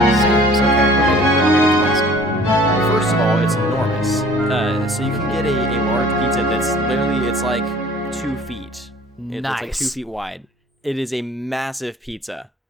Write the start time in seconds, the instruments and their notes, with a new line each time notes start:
Already playing: harp C#3 C#4 F4 G#4, french horn section G#3 F4, violin section A#4, oboe F5
0.00 double bass section C#2, viola section F3 F4, clarinet G#4, flute C#5, violin section A#5
0.19 viola section G#3 G#4, cello section G#3, violin section G#4 G#5, flute C5, trumpet section F5
0.39 viola section F3 F4
0.59 viola section G#3 G#4, cello section C#4, violin section C#5 C#6, flute F5, trumpet section G#5
0.81 viola section F3 F4
1.00 viola section G#3 G#4, cello section C4, violin section C5 C6, flute D#5, trumpet section G#5
1.04 harp F#2
1.08 harp C#4
1.13 harp F#4
1.18 viola section F#3 C#4, harp G#4, violin section C#5 C#6, flute F#5, trumpet section G#5
1.22 double bass section F#1, french horn section G#3 C#4, cello section C#4, oboe F#5
1.41 viola section G#3 F#4, cello section D#4, violin section D#5 D#6, flute F#5, trumpet section C6
1.63 viola section F#3 C#4
1.82 viola section G#3 F#4, cello section C#4, violin section C#5 C#6, flute F#5, trumpet section G#5
2.04 viola section F#3 C#4
2.25 harp A2, viola section G#3 F#4
2.33 harp B3
2.37 harp C#4
2.42 violin section A4 A5, harp B4
2.46 double bass section A1, cello section A3, viola section A3 C#4, french horn section B3, clarinet B4, oboe C#5, flute C#5, trumpet section E5
2.66 cello section F#3, viola section B3 E4, violin section F#4 F#5, flute A4, trumpet section D#5
2.88 viola section A3 C#4
3.07 cello section E3, viola section B3 E4, violin section E4 E5, flute A4, trumpet section C#5
3.29 viola section A3 C#4
3.50 cello section B2, violin section B3 B4, viola section B3 E4, flute D#4, trumpet section G#4
3.55 harp G#2
3.60 harp G#3
3.64 harp D#4
3.68 french horn section G#3 D#4, violin section C5, harp D#5
3.72 double bass section G#1, cello section C3, violin section C4, viola section C4 D#4, flute D#4, clarinet G#4, trumpet section G#4, oboe D#5
3.95 viola section G#3 C4
4.16 viola section C4 D#4
4.37 viola section G#3 C4, oboe F5
4.59 viola section C4 D#4, oboe D#5
4.80 viola section G#3 C4, oboe F5
5.00 double bass section C#2, timpani C#3, harp C#3, viola section F3 C#4, french horn section G#3 F4, violin section C#4 C#5, cello section C#4, flute F4, clarinet G#4, trumpet section C#5, oboe F5
5.09 harp G#3
5.15 harp C#4
5.22 harp F4
5.29 harp C#5
5.37 harp F5